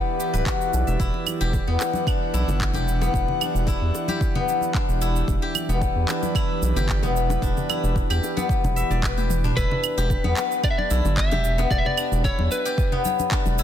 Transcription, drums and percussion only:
0.20 shaker
0.35 shaker
0.46 kick, clap, shaker
0.61 shaker
0.74 shaker
0.88 shaker
1.00 kick, shaker
1.14 high bongo
1.27 high conga, claves, shaker
1.41 shaker
1.53 kick, high bongo, shaker
1.80 clap, high bongo, shaker
1.93 high conga, shaker
2.07 kick, claves, shaker
2.34 shaker
2.48 high conga, low conga, shaker
2.60 kick, clap, shaker
2.74 high bongo, high conga, low conga, shaker
2.88 shaker
3.02 high bongo, high conga, shaker
3.14 kick, shaker
3.28 low conga
3.41 high conga, claves, shaker
3.56 shaker
3.67 kick, high bongo, shaker
3.95 high bongo, shaker
4.08 high conga, shaker
4.21 kick, shaker
4.35 high conga, low conga
4.48 shaker
4.61 high conga, shaker
4.74 kick, clap, shaker
4.89 shaker
5.02 shaker
5.16 shaker
5.28 kick, shaker
5.43 high bongo
5.55 high conga, claves, shaker
5.70 shaker
5.81 kick, high bongo, shaker
6.09 clap, high bongo, shaker
6.23 high conga, shaker
6.35 kick, claves, shaker
6.63 shaker
6.76 high conga, low conga, shaker
6.89 kick, clap, shaker
7.03 high bongo, high conga, low conga, shaker
7.16 shaker
7.30 high bongo, high conga, shaker
7.42 kick, shaker
7.57 high bongo, low conga, shaker
7.69 high conga, claves, shaker
7.84 shaker
7.96 kick, high bongo, shaker
8.11 claves, shaker
8.23 high bongo, shaker
8.37 high conga, shaker
8.49 kick, shaker
8.64 high conga, low conga, shaker
8.77 shaker
8.91 high conga, shaker
9.03 kick, clap, high conga, shaker
9.18 high tom, shaker
9.30 mid tom, shaker
9.44 mid tom, shaker
9.57 kick, shaker
9.71 high bongo, low conga
9.84 claves, shaker
9.98 shaker
10.10 kick, high bongo, shaker
10.24 high conga
10.37 clap, high bongo, shaker
10.52 shaker
10.64 kick, claves, shaker
10.79 high conga
10.91 shaker
11.05 high conga, shaker
11.17 kick, clap, shaker
11.32 high bongo, high conga, low conga, shaker
11.44 shaker
11.58 high bongo, shaker
11.71 kick, shaker
11.85 high bongo, low conga
11.98 claves, shaker
12.12 shaker
12.24 kick, high bongo, shaker
12.39 high conga
12.51 high bongo, shaker
12.66 shaker
12.78 kick, shaker
12.92 low conga
13.05 high conga, shaker
13.19 high conga, shaker
13.31 kick, clap, shaker
13.46 high conga, shaker
13.59 shaker

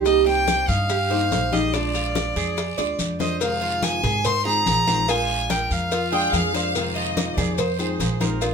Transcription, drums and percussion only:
0.06 high bongo, long guiro, maracas
0.26 high bongo, high conga
0.48 high bongo, high conga, short guiro, maracas
0.68 high bongo, high conga, short guiro, maracas
0.89 high bongo, high conga, long guiro, maracas
1.11 high bongo, high conga
1.32 high bongo, low bongo, high conga, short guiro, maracas
1.53 high conga, short guiro, maracas
1.74 high bongo, long guiro, maracas
1.94 high bongo, high conga, maracas
2.15 high bongo, high conga, short guiro, maracas
2.36 high bongo, high conga, short guiro, maracas
2.57 high bongo, high conga, long guiro, maracas
2.78 high bongo, high conga, maracas
2.99 high conga, short guiro, maracas
3.20 low bongo, high conga, short guiro, maracas
3.41 cowbell, high conga, long guiro, maracas
3.62 high conga
3.82 cowbell, high conga, short guiro, maracas
4.04 cowbell, low conga, short guiro, maracas
4.25 cowbell, high conga, low conga, long guiro, maracas
4.45 high conga
4.66 cowbell, high conga, short guiro, maracas
4.87 cowbell, high conga, short guiro, maracas
5.08 cowbell, high conga, long guiro, maracas
5.29 high conga
5.50 cowbell, high conga, short guiro, maracas
5.71 high conga, short guiro, maracas
5.92 cowbell, high conga, long guiro, maracas
6.12 high conga
6.33 cowbell, high conga, short guiro, maracas
6.54 cowbell, high conga, short guiro, maracas
6.75 cowbell, high conga, long guiro, maracas
6.96 high conga
7.17 cowbell, high conga, short guiro, maracas
7.38 cowbell, low conga, short guiro, maracas
7.58 cowbell, high conga, low conga, long guiro, maracas
7.79 high conga, maracas
8.00 cowbell, high conga, short guiro, maracas
8.20 cowbell, high conga, short guiro, maracas
8.42 cowbell, high conga, long guiro, maracas

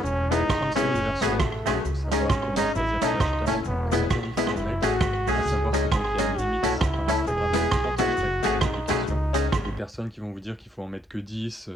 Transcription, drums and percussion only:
0.05 cabasa
0.32 closed hi-hat, cabasa
0.49 kick, cross-stick, cabasa
0.76 closed hi-hat, cabasa
0.95 cabasa
1.21 closed hi-hat, cabasa
1.40 kick, cross-stick, cabasa
1.66 cross-stick, closed hi-hat, cabasa
1.85 cabasa
2.11 closed hi-hat, cabasa
2.30 kick, cross-stick, cabasa
2.56 closed hi-hat, cabasa
2.75 cabasa
3.02 closed hi-hat, cabasa
3.20 kick, cross-stick, cabasa
3.46 closed hi-hat, cabasa
3.64 cabasa
3.92 closed hi-hat, cabasa
4.10 kick, cross-stick, cabasa
4.37 closed hi-hat, cabasa
4.47 cross-stick
4.57 cabasa
4.82 closed hi-hat, cabasa
5.01 kick, cross-stick, cabasa
5.27 open hi-hat, cabasa
5.47 hi-hat pedal, cabasa
5.74 closed hi-hat, cabasa
5.92 kick, cross-stick, cabasa
6.18 closed hi-hat, cabasa
6.38 cabasa
6.63 closed hi-hat, cabasa
6.81 kick, cross-stick, cabasa
7.08 closed hi-hat, cabasa
7.27 cabasa
7.53 closed hi-hat, cabasa
7.71 kick, cross-stick, cabasa
7.98 closed hi-hat, cabasa
8.17 cabasa
8.43 closed hi-hat, cabasa
8.61 kick, cross-stick, cabasa
8.88 cross-stick, closed hi-hat, cabasa
9.07 cabasa
9.34 closed hi-hat, cabasa
9.52 kick, cross-stick, cabasa

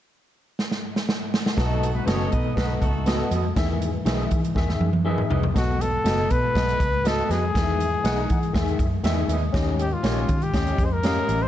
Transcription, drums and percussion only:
0.59 snare
0.72 snare
0.96 snare
1.09 snare
1.34 snare
1.46 snare
1.58 kick, snare, closed hi-hat
1.83 closed hi-hat
2.07 snare, closed hi-hat
2.32 kick, closed hi-hat
2.57 kick, snare, closed hi-hat
2.82 kick, closed hi-hat
3.06 snare, closed hi-hat
3.31 closed hi-hat
3.56 kick, snare, closed hi-hat
3.82 closed hi-hat
4.06 snare, closed hi-hat
4.31 kick, closed hi-hat
4.44 closed hi-hat
4.56 kick, snare
4.69 snare
4.81 high tom
4.93 high tom
5.18 mid tom
5.31 floor tom
5.43 floor tom
5.56 kick, snare, closed hi-hat
5.81 closed hi-hat
6.06 snare, closed hi-hat
6.30 kick, closed hi-hat
6.55 kick, snare, closed hi-hat
6.69 closed hi-hat
6.80 kick, closed hi-hat
7.05 snare, closed hi-hat
7.30 snare, closed hi-hat
7.55 kick, snare, closed hi-hat
7.80 closed hi-hat
8.05 snare, closed hi-hat
8.30 kick, closed hi-hat
8.43 closed hi-hat
8.54 kick, snare, closed hi-hat
8.68 closed hi-hat
8.79 kick, closed hi-hat
9.04 snare, closed hi-hat
9.29 closed hi-hat
9.54 kick, snare, closed hi-hat
9.79 closed hi-hat
10.04 snare, closed hi-hat
10.28 kick, closed hi-hat
10.42 closed hi-hat
10.54 kick, snare, closed hi-hat
10.67 closed hi-hat
10.78 kick, closed hi-hat
11.03 snare, closed hi-hat
11.29 closed hi-hat

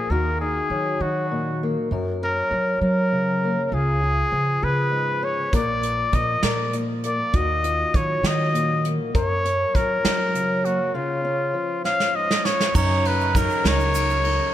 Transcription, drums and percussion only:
5.53 kick, closed hi-hat
5.83 closed hi-hat
6.13 kick, closed hi-hat
6.43 snare, closed hi-hat
6.73 closed hi-hat
7.03 closed hi-hat
7.33 kick, closed hi-hat
7.64 closed hi-hat
7.94 kick, closed hi-hat
8.24 snare, closed hi-hat
8.55 closed hi-hat
8.85 closed hi-hat
9.15 kick, closed hi-hat
9.45 closed hi-hat
9.75 kick, closed hi-hat
10.05 snare, closed hi-hat
10.35 closed hi-hat
10.65 closed hi-hat
11.85 snare
12.00 snare
12.31 snare
12.45 snare
12.60 snare
12.75 kick, crash, shaker
13.05 ride
13.21 shaker
13.35 kick, ride, shaker
13.50 shaker
13.65 snare, ride
13.80 shaker
13.95 ride, shaker
14.10 shaker
14.25 ride

